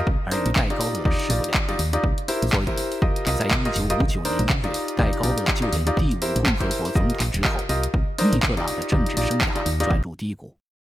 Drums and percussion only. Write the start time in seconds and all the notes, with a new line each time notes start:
0.07 kick
0.31 open hi-hat
0.46 closed hi-hat
0.56 kick, clap
0.70 closed hi-hat
0.81 open hi-hat
0.95 closed hi-hat
1.05 kick
1.19 closed hi-hat
1.30 open hi-hat
1.44 closed hi-hat
1.54 kick, clap
1.69 closed hi-hat
1.79 open hi-hat
1.93 closed hi-hat
2.04 kick
2.18 closed hi-hat
2.28 open hi-hat
2.42 closed hi-hat
2.53 kick, clap
2.67 kick, closed hi-hat
2.77 open hi-hat
2.92 open hi-hat
3.02 kick
3.16 closed hi-hat
3.27 clap, open hi-hat
3.41 closed hi-hat
3.51 kick, clap
3.65 closed hi-hat
3.76 open hi-hat
3.90 closed hi-hat
4.00 kick
4.25 open hi-hat
4.39 closed hi-hat
4.50 kick, clap
4.64 closed hi-hat
4.74 open hi-hat
4.88 closed hi-hat
4.99 kick
5.13 closed hi-hat
5.23 open hi-hat
5.38 closed hi-hat
5.48 kick, clap
5.62 closed hi-hat
5.73 open hi-hat
5.87 closed hi-hat
5.97 kick
6.11 closed hi-hat
6.22 open hi-hat
6.36 closed hi-hat
6.46 kick, clap
6.60 kick, closed hi-hat
6.71 open hi-hat
6.85 open hi-hat
6.95 kick
7.10 closed hi-hat
7.20 clap, open hi-hat
7.34 closed hi-hat
7.45 kick, clap
7.59 closed hi-hat
7.69 open hi-hat
7.83 closed hi-hat
7.94 kick
8.18 open hi-hat
8.33 closed hi-hat
8.43 kick, clap
8.57 closed hi-hat
8.68 open hi-hat
8.82 closed hi-hat
8.92 kick
9.06 closed hi-hat
9.17 open hi-hat
9.31 closed hi-hat
9.41 kick, clap
9.56 closed hi-hat
9.66 open hi-hat
9.80 closed hi-hat
9.91 kick